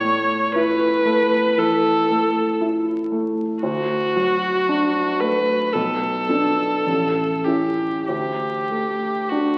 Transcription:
Already playing: A2 C#5
0.04 A3
0.55 E4 B4
1.05 A3
1.58 E3 A4
2.11 A3
2.61 E4
3.12 A3
3.63 D2 F#4
4.16 F#3
4.69 D4
5.20 A3 B4
5.73 B1 A4
6.29 B3 D4
6.87 A1
7.44 C#4 E4 G4
8.07 D2 G4
8.70 A3
9.29 D4 F#4

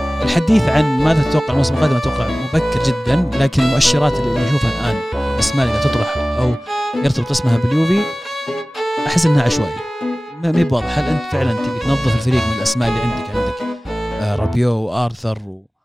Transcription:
Already playing: C#2 D5
0.21 B3 D4 G4 B4
0.41 B4
0.48 D2 A4
0.73 A3 D4 F#4
0.99 A1 A4
1.25 A3 D4 F#4
1.48 E2 B4
1.75 G#3 B3 E4 D5
2.03 B1
2.27 G#3 B3 E4 C#5
2.55 A1 B4
2.80 A3 C#4 E4
3.06 B1 B4
3.32 A3 C#4 E4 C#5
3.58 E1 E5
3.83 G3 B3 E4 B4
4.10 G1
4.35 G3 B3 E4 C#5
4.61 A1
4.86 A3 C#4 E4 A4
5.12 C#2 B4
5.37 A3 C#4 E4 C#5
5.62 D2 D5
5.88 A3 D4 F#4
6.15 D2
6.41 A3 D4 F#4
6.67 G#4
6.93 B3 E4 G#4 A4
7.15 C#5
7.22 B4
7.45 B3 E4 G#4
7.72 C#5
7.96 E3 C#4 E4 G#4
8.23 C#5
8.47 E3 C#4 E4 G#4
8.75 A4
8.97 D4 F#4 A4
9.26 B4
9.48 D4 F#4 A4
9.77 G#4
10.01 B3 E4 G#4
10.54 B3 E4 G#4
10.79 B1 F#4
11.06 B3 D4 F#4
11.32 F#2 B4
11.57 B3 D4 F#4
11.81 A1 C#5
12.08 A3 C#4 E4 C#5
12.31 E2 C#5
12.59 A3 C#4 E4
12.81 E1 G#4
13.09 G#3 B3 E4
13.34 B1 B4
13.59 G#3 B3 E4 B4
13.85 A1 A4
14.11 A3 C#4 E4
14.37 E2

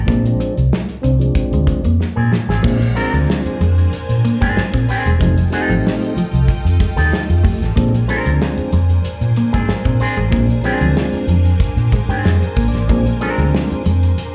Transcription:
0.06 A#1 F3 G#3 A#3 C4 D4, kick, closed hi-hat
0.24 muted clean electric guitar stroke, closed hi-hat
0.40 C4, closed hi-hat
0.58 C2, closed hi-hat
0.73 snare
0.89 closed hi-hat
1.02 C2 C4 D4, closed hi-hat
1.19 F3 G#3 C4 D4, closed hi-hat
1.35 kick, closed hi-hat
1.53 D2 G#3, closed hi-hat
1.67 muted clean electric guitar stroke, kick, closed hi-hat
1.84 F2 A#3, closed hi-hat
2.00 muted clean electric guitar stroke, snare
2.16 A#2 A#3 C4 D4 G#4
2.32 F3, snare
2.49 A1 C4 D4 G#4, snare
2.63 A#1 F3 G#3 A#3 C4 D4 A#4 C5 G#5, kick, crash
2.82 closed hi-hat
2.95 F3 G#3 C4 D4 A#4, muted clean electric guitar stroke, closed hi-hat
3.13 D2 G#3, closed hi-hat
3.30 snare
3.45 muted fingered electric bass stroke, closed hi-hat
3.60 F2 G#3, closed hi-hat
3.78 closed hi-hat
3.92 muted fingered electric bass stroke, closed hi-hat
4.09 A#2, closed hi-hat
4.25 A#3, closed hi-hat
4.41 G#2 C4 D4 G#4, kick, closed hi-hat
4.57 snare
4.73 A#2 C4, kick, closed hi-hat
4.88 C4 D4 G#4, muted clean electric guitar stroke, open hi-hat
5.06 E1 G#3, closed hi-hat
5.19 F1 F3 G3 A3 C4 D#4 F4 A4 D#5 G5, kick, closed hi-hat
5.38 closed hi-hat
5.50 G3 A3 C4 D#4 G4 A4, muted clean electric guitar stroke, closed hi-hat
5.69 A1 F3, closed hi-hat
5.87 snare
6.02 closed hi-hat
6.16 F3, muted fingered electric bass stroke, closed hi-hat
6.33 C2, closed hi-hat
6.48 kick, closed hi-hat
6.65 F2, closed hi-hat
6.80 G#3, kick, closed hi-hat
6.96 D#2 D#4 G4 A4, closed hi-hat
7.12 D#4, snare
7.29 F2 F4, closed hi-hat
7.43 A3 G4, kick, open hi-hat
7.62 A1 A4, snare, closed hi-hat
7.76 A#1 F3 G#3 A#3 C4 D4 A#4 C5 G#5, kick, closed hi-hat
7.94 closed hi-hat
8.08 F3 G#3 C4 C#4 D4 A#4, muted clean electric guitar stroke, closed hi-hat
8.17 D4
8.26 D2 G#3, closed hi-hat
8.42 snare
8.58 muted fingered electric bass stroke, closed hi-hat
8.72 F2 G#3, closed hi-hat
8.90 closed hi-hat
9.05 muted fingered electric bass stroke, closed hi-hat
9.21 A#2, closed hi-hat
9.36 A#3, closed hi-hat
9.52 G#2 C4 D4 G#4, kick, closed hi-hat
9.69 snare
9.85 A#2 C4, kick, closed hi-hat
10.00 C4 D4 G#4, muted clean electric guitar stroke, open hi-hat
10.17 A1 G#3, closed hi-hat
10.30 A#1 F3 G#3 A#3 C4 D4, kick, closed hi-hat
10.50 closed hi-hat
10.63 F3 G#3 C4 C#4 D4 G#4, muted clean electric guitar stroke, closed hi-hat
10.71 D4
10.81 D2 F3, closed hi-hat
10.97 snare
11.13 muted fingered electric bass stroke, closed hi-hat
11.28 F2 F3, closed hi-hat
11.45 closed hi-hat
11.60 kick, closed hi-hat
11.77 A#2, closed hi-hat
11.92 G#3, kick, closed hi-hat
12.09 G#2 C4 D4 G#4, closed hi-hat
12.25 F2 G#4, snare
12.42 A#4, closed hi-hat
12.56 G#1 A#3, kick, open hi-hat
12.68 D5
12.73 A1, snare, closed hi-hat
12.89 A#1 F3 G#3 A#3 C4 D4, kick, closed hi-hat
13.06 closed hi-hat
13.20 F3 G#3 C4 D4 A#4, muted clean electric guitar stroke, closed hi-hat
13.38 D2 G#3, closed hi-hat
13.55 snare
13.70 muted fingered electric bass stroke, closed hi-hat
13.86 F2 G#3, closed hi-hat
14.03 closed hi-hat
14.18 muted fingered electric bass stroke, closed hi-hat

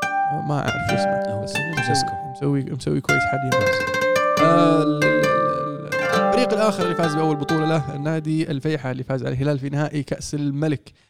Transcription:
Already playing: F4 G4 A4 C5 D5
0.02 G5
0.68 F5
0.89 G3 G5
1.55 A5
1.73 C6
1.77 G5 A5
3.09 F5
3.52 C5
3.61 C5
3.66 C5
3.73 C5
3.80 C5
3.87 C5
3.94 C5
4.01 C5
4.16 D5
4.37 D3 D5
5.02 C5
5.23 D5
5.92 C5 C6
5.99 G5 A5
6.03 D5 F5
6.09 A4 C5
6.13 G3 G4
6.81 A4
7.03 G4
7.49 G4

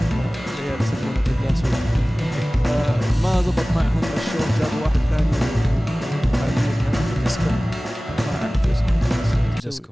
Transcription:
Already playing: F#3 D4 B4
0.00 A1 E3, snare
0.11 B1 A3, ride
0.24 A2, high conga
0.34 ride
0.46 snare
0.57 ride
0.69 muted fingered electric bass stroke, low conga
0.80 A2, snare, ride
0.92 snare, high conga
1.03 A3, ride
1.16 kick
1.26 B1 B2, kick, ride
1.39 A1
1.49 E3, kick, ride, high conga
1.62 B1 A2, snare
1.72 B3, snare, ride
1.85 A1 A2, snare
1.95 B1, kick, ride
2.09 high conga
2.19 E3, ride
2.31 snare
2.41 D3, ride
2.54 B1 A2, kick, low conga
2.65 B3, snare, ride
2.78 snare, high conga
2.87 A2 B2, ride
3.01 snare
3.10 B1, kick, open hi-hat
3.23 A1 D3
3.33 kick, ride, high conga
3.47 B1
3.57 snare, ride
3.69 A1 E3, ride
3.80 B1 A3, kick, ride
3.92 A2, high conga
4.02 snare, ride
4.16 snare, ride
4.26 snare, ride
4.39 muted fingered electric bass stroke, snare, ride, low conga
4.49 A2, snare, ride
4.61 snare, ride, high conga
4.72 A3, ride
4.85 kick
4.95 B1 B2 E5, kick, ride
5.08 A1
5.18 E3, kick, ride, high conga
5.31 B1 A2, snare
5.41 B3, snare, ride
5.54 A1 A2, snare
5.65 B1, kick, ride
5.77 high conga
5.87 E3, ride
6.01 snare
6.11 D3, ride
6.23 B1 A2, kick, low conga
6.33 B3, snare, ride
6.47 snare, high conga
6.57 A2 B2, snare, ride
6.70 snare
6.80 B1, ride
6.93 A1 D3, snare, ride
7.04 snare, high conga
7.16 B1, ride
7.26 snare, ride
7.39 A1 E3, snare
7.49 B1 A3, ride
7.62 A2, high conga
7.72 ride
7.85 snare
7.95 ride
8.08 muted fingered electric bass stroke, low conga
8.18 A2, snare, ride
8.31 snare, high conga
8.41 A3, ride
8.55 kick
8.64 B1 B2, kick, ride
8.77 A1
8.87 E3, kick, ride, high conga
9.01 B1 A2, snare
9.10 B3, snare, ride
9.23 A1 A2, snare
9.33 B1, kick, ride
9.47 high conga
9.57 ride

